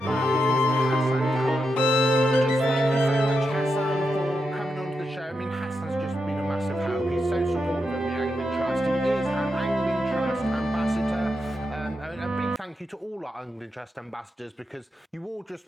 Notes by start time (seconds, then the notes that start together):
Already playing: G2
0.08 C3 D#4 A4 C6
0.22 G4
0.35 D#4
0.51 G4
0.64 D#4
0.78 G4
0.92 D#4 G4
1.06 G4
1.19 D#4 A4
1.35 G4
1.47 D#4 A#4
1.63 G4
1.75 C3 A4 C5 E6
2.33 G6
2.48 B6
2.60 C#3 A#4 E5 A6
2.92 G6
3.07 A4
3.20 E6
3.36 D6
3.50 D3 G4 D5 A5
4.42 F#4
5.29 G2 B3 G4
5.88 C4
6.16 D4 B4
6.72 E4
6.87 F#4
7.00 F2 F4 B4
7.55 D4
7.83 E2 G4 C5
8.40 E4
8.67 C2 C4 E5
9.26 D4
9.54 E4
10.12 C4
10.27 B3
10.39 D2 A3 D5 G5
11.26 F#5
11.56 G5
11.85 A5
12.14 G2 B3 D5